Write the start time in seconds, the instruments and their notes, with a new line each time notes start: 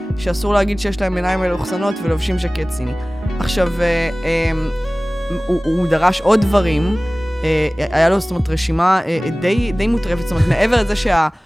Already playing: synth keys A3 C4 D#4 F#4
0.10 808-style bass G#1
1.12 synth keys D#4 A4
1.29 synth keys F#4 C5 A5
1.52 synth keys D#4 G#4
1.65 synth keys A3 C#4 F#5
1.70 synth keys D#4 F#4
1.91 synth keys G#5
2.07 808-style bass B1
2.30 synth keys F#5
2.47 synth keys D#5
2.87 synth keys B4
3.22 808-style bass E1, synth keys G#3 B3
3.27 synth keys C#4 F#4
3.66 alto saxophone B4
4.44 808-style bass E1
4.85 alto saxophone C#5
5.64 alto saxophone C#5
6.38 808-style bass B1, synth keys A3 C#4
6.43 synth keys E4 F#4, alto saxophone A4
6.96 alto saxophone B4
7.84 alto saxophone F#4
8.39 808-style bass B1
9.14 synth keys B2 G#3
9.19 synth keys C#4 F#4
9.57 808-style bass E1
9.97 alto saxophone B4
10.76 808-style bass E1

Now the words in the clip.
שאסור להגיד שיש להם עיניים מלוכסנות ולובשים ז'קט סיני. עכשיו, אה, אה, הוא, הוא דרש עוד דברים, אה, היה לו, זאת אומרת, רשימה אה, די, די מוטרפת, זאת אומרת, מעבר לזה שה...